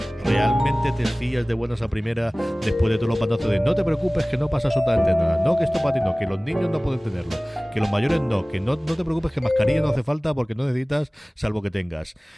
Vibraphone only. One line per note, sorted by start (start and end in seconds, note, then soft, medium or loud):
0.35 0.56 G#5 medium
0.60 0.84 A#5 medium
2.66 3.45 A#4 medium
3.42 4.63 D5 medium
4.64 4.72 D5 medium
4.70 6.23 E5 medium
9.42 9.67 C5 medium
9.69 9.96 D5 medium